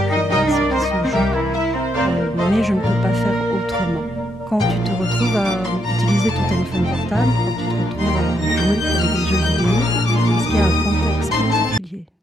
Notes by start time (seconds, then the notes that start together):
Already playing: A#4 D5
0.09 D#4 A#4 D#5 G5
0.30 C2 D#4 A#4 D#5 G5
0.51 D4 A#4 D5 G5
0.71 C4 A#4 C5 G5
0.82 D#4 D#5
0.91 A#4 G5
1.03 C4 C5
1.12 C2 G3 G4 A#4 E5 G5
1.33 E3 E4 A#4 E5
1.54 E4 A#4 E5
1.74 C4 A#4 C5 E5
1.94 F1 C4 A#4 C5 D5 F5
2.16 A#3 A#4 D5
2.37 F1 A3 A4 C5 D#5 F5
2.48 G3 G4
2.59 C5 D#5
2.71 A3 A4
2.81 A#1 A#2 A#3 A#4 D5 F5
3.06 A#4 D5
3.28 A#4 D5
3.51 A#4 D5
3.71 F1 A#4 D5 F5
3.94 A#4 D5
4.16 A#4 D5
4.40 A#4 D5
4.60 A#1 A#2 F3 D4 A#4 F5 G5
4.71 A#3 F4 D5
4.82 F3 D4 A#4 F5
4.92 A#3 F4 D5
5.02 A#1 A#2 F3 D4 A#4 F5 F6
5.13 A#3 F4 D5
5.23 F3 D4 A#4 F5 D6
5.33 A#3 F4 D5
5.43 A#1 A#2 F3 D4 A#4 F5 D6
5.54 A#3 F4 D5
5.64 F3 D4 A#4 F5 C6
5.76 A#3 F4 D5
5.87 A#1 A#2 F3 D4 A#4 F5 A#5
5.96 A#3 F4 D5
6.07 F3 D4 A#4 F5 D6
6.19 A#3 F4 D5
6.29 F1 F2 A3 D#4 A4 F5 A5
6.41 C4 F4 D#5
6.51 A3 D#4 A4 F5 C6
6.62 C4 F4 D#5
6.72 F1 F2 A3 D#4 A4 F5 A5
6.81 C4 F4 D#5 G5
6.93 A3 D#4 A4 F5 A5
7.03 C4 F4 D#5
7.13 A#1 A#2 F3 D4 A#4 F5 A#5
7.24 A#3 F4 D5
7.36 F3 D4 A#4 F5
7.46 A#3 F4 D5
7.56 A#1 A#2 F3 D4 A#4 F5
7.66 A#3 F4 D5
7.76 F3 D4 A#4 F5
7.87 A#3 F4 D5
7.96 D#2 D#3 G3 D#4 A#4 D#5 C6
8.07 A#3 G4 G5
8.18 G3 D#4 A#4 D#5 A#5
8.29 A#3 G4 G5
8.38 D#2 D#3 G3 D#4 A#4 D#5 A#6
8.50 A#3 G4 G5
8.59 G3 D#4 A#4 D#5 G6
8.70 A#3 G4 G5
8.80 D#2 D#3 G3 D#4 A#4 D#5 G6
8.92 A#3 G4 G5
9.01 G3 D#4 A#4 D#5 F6
9.12 A#3 G4 G5
9.22 D#2 D#3 G3 D#4 A#4 D#5 D#6
9.34 A#3 G4 G5
9.41 G3 D#4 A#4 D#5 G6
9.55 A#3 G4 G5
9.62 A#1 A#2 G#3 F4 G#4 G#5 D6
9.76 A#3 D4 A#4 A#5
9.85 G#3 F4 G#4 G#5 F6
9.97 A#3 D4 A#4 A#5
10.06 A#1 A#2 G#3 F4 G#4 G#5 D6
10.17 A#3 D4 A#4 A#5 C6
10.27 G#3 F4 G#4 G#5 D6
10.38 A#3 D4 A#4 A#5
10.47 D#2 G3 D#4 D#6
10.51 G4 G5
10.59 A#3 G4 A#4 A#5
10.70 G3 D#4 G4 G5
10.80 A#3 G4 A#4 A#5
10.89 D#2 G3 D#4 G4 G5
11.00 A#3 G4 A#4 A#5
11.10 G3 D#4 G4 G5
11.21 A#3 G4 A#4 A#5
11.30 A1 A2 A3 D#4 C5 A5 C6
11.41 C4 A4 C6
11.51 A3 D#4 C5 A5
11.61 C4 A4 C6
11.71 A1 A2 A3 D#4 C5 A5 A6